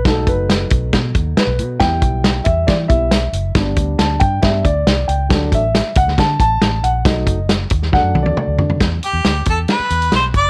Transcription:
<<
  \new Staff \with { instrumentName = "Harmonica" } { \time 4/4 \key e \minor \tempo 4 = 137 r1 | r1 | r1 | r1 |
r1 | r8 g'4 a'8 b'4 c''8 d''8 | }
  \new Staff \with { instrumentName = "Grand piano" } { \time 4/4 \key e \minor a'8 b'4. r4 b'4 | g''4. e''8 d''8 e''4. | r4 a''8 g''8 e''8 d''4 g''8 | r8 e''4 fis''8 a''8 a''4 fis''8 |
dis''4 r4 \tuplet 3/2 { fis''4 d''8 } d''4 | r1 | }
  \new Staff \with { instrumentName = "Grand piano" } { \time 4/4 \key e \minor <fis a dis'>1 | <g b e'>2~ <g b e'>8 <g b e'>8 r4 | <g b d'>2 <g b d'>8 r4. | <fis a d'>8 r2. r8 |
<fis a dis'>8 r4. <fis a d'>2 | r1 | }
  \new Staff \with { instrumentName = "Fingered electric bass" } { \clef bass \time 4/4 \key e \minor b,,8 fis,,4 b,,8 b,8 dis,8 r16 b,,16 b,8 | e,8 b,,4 e,8 e8 b,,4 fis,,8 | g,,8 d,8 d,8 g,8 g,8 d,8 c,8 cis,8 | d,8 a,,8. r16 c,16 d,16 d8 a,,8 a,,8 bes,,8 |
b,,8 fis,,4 dis,8 d,16 fis,16 c,16 d,16 r16 d,16 d8 | e,8 r16 e,16 d,8 e,8 r8 e,8 b,,8 fis,,8 | }
  \new DrumStaff \with { instrumentName = "Drums" } \drummode { \time 4/4 <hh bd sn>8 <hh bd>8 <hh sn>8 <hh bd>8 <hh bd sn>8 <hh bd>8 <hh sn>8 hh8 | <hh bd sn>8 <hh bd>8 <hh sn>8 <hh bd>8 <hh bd sn>8 <hh bd>8 <hh sn>8 hh8 | <hh bd sn>8 <hh bd>8 <hh sn>8 <hh bd>8 <hh bd sn>8 <hh bd>8 <hh sn>8 hh8 | <hh bd sn>8 <hh bd>8 <hh sn>8 <hh bd>16 sn16 <hh bd sn>8 <hh bd>8 <hh sn>8 hh8 |
<hh bd sn>8 <hh bd>8 <hh sn>8 <hh bd>16 sn16 <bd sn>8 tommh16 tommh16 toml8 tomfh16 tomfh16 | <hh bd sn>8 hh8 <hh sn>8 <hh bd>8 <hh sn>8 hh16 hh16 <hh sn>8 <hh bd>8 | }
>>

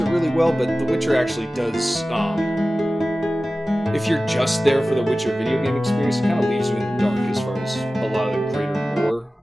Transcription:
\new Staff \with { instrumentName = "Nylon-string guitar" } { \time 3/4 \key a \minor \tempo 4 = 100 << { r4 \tuplet 3/2 { r8 a'4 r4 f'8 } | r4 \tuplet 3/2 { r8 gis'4 } r4 | r4 \tuplet 3/2 { r8 a'4 } r4 | r4 \tuplet 3/2 { r8 gis'4 } r4 |
r4 \tuplet 3/2 { r8 a'4 r4 f'8 } | } \\ { \tuplet 3/2 { c8 c'8 a8 e'4 e'8 d8 b8 b8 } | \tuplet 3/2 { e8 gis8 e'8 gis4 e'8 gis'8 e'8 gis8 } | \tuplet 3/2 { a,8 a8 e8 a4 g'8 a'8 a8 e8 } | \tuplet 3/2 { b,8 gis8 b8 gis4 fis'8 gis'8 gis8 b8 } |
\tuplet 3/2 { c8 a8 c'8 a4 g'8 d8 a8 a8 } | } >> }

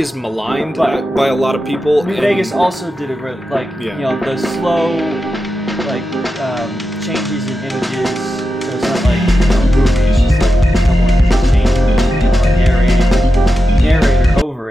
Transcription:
<<
  \new Staff \with { instrumentName = "Ambient pad" } { \time 4/4 \key f \minor \tempo 4 = 133 << { f''1 | ees''1~ | ees''1~ | ees''1~ |
ees''1 | f''1~ | f''1~ | f''1 | } \\ { <f aes ees'>1~ | <f aes ees'>1~ | <f aes ees'>1~ | <f aes ees'>1~ |
<f aes ees'>1 | <f' c'' ees''>1~ | <f' c'' ees''>1~ | <f' c'' ees''>1 | } >> }
  \new Staff \with { instrumentName = "Brass ensemble" } { \time 4/4 \key f \minor r4 <aes c' ees' g'>8 <aes c' ees' g'>2 <aes c' ees' g'>8 | r4 <aes c' ees' g'>8 <aes c' ees' g'>8 r2 | r4 <aes c' ees' g'>8 <aes c' ees' g'>2 <aes c' ees' g'>8 | r4 <aes c' ees' g'>8 <aes c' ees' g'>8 r2 |
r4 <aes c' ees' g'>8 <aes c' ees' g'>2 <aes c' ees' g'>8 | r4 <aes c' ees' g'>8 <aes c' ees' g'>8 r2 | r4 <aes c' ees' g'>8 <aes c' ees' g'>4. <aes c' ees' g'>8 r8 | r4 <aes c' ees' g'>8 <aes c' ees' g'>8 r2 | }
  \new Staff \with { instrumentName = "Tonewheel organ" } { \clef bass \time 4/4 \key f \minor r1 | r1 | r1 | r1 |
r1 | f4 bes16 c'16 r8. aes16 bes16 ees16 bes16 r16 ees16 f16 | f4 bes16 c'16 r8. aes16 bes16 ees16 bes16 r16 ees16 f16 | f4 bes16 c'16 r8. aes16 bes16 ees16 bes16 r16 ees16 f16 | }
  \new Staff \with { instrumentName = "Detuned saw bass" } { \clef bass \time 4/4 \key f \minor r1 | r1 | r1 | r1 |
r1 | r8 f,,8. f,,8. f,,8. f,,16 f,,8. f,,16~ | f,,8 f,,8. f,,8. f,,8. f,,16 f,,8. f,,16~ | f,,8 f,,8. f,,8. f,,8. f,,16 f,,8. f,,16 | }
  \new DrumStaff \with { instrumentName = "Drums" } \drummode { \time 4/4 cymr8 cymr8 cymr16 sn16 cymr16 sn16 <cymr sn>8 <cymr sn>8 cymr16 cymr16 cymr16 sn16 | cymr8 <cymr sn>16 sn16 cymr8 cymr16 sn16 cymr8 cymr8 cymr16 cymr16 cymr16 sn16 | cymr8 cymr8 cymr16 sn16 cymr16 sn16 cymr8 hho8 cymr16 cymr16 cymr16 sn16 | cymr8 <cymr sn>16 sn16 cymr8 cymr16 sn16 cymr8 cymr8 cymr16 cymr16 cymr16 sn16 |
cymr8 cymr8 cymr16 sn16 cymr16 sn16 cymr8 cymr8 cymr16 cymr16 <cymr sn>16 <cymr sn>16 | <cymc bd cymr>8 <cymr sn>16 sn16 <cymr sn>8 cymr16 sn16 cymr8 <bd cymr>16 bd16 <cymr sn>16 cymr16 <bd cymr>16 sn16 | <bd cymr>8 cymr16 bd16 <cymr sn>16 sn16 <bd cymr>16 sn16 cymr8 <cymr sn>8 cymr16 sn16 cymr8 | <bd cymr>8 <cymr sn>16 sn16 <cymr sn>8 cymr16 sn16 cymr8 <bd cymr>16 bd16 <cymr sn>16 cymr16 <bd cymr>16 sn16 | }
>>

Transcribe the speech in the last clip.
is maligned But- uh, by a lot of people. New and- Vegas also did it really like Yeah. you know the slow like um, changes in images. So it's not like you know a movie. It's just like a couple images changing with you know a narrating a narrator over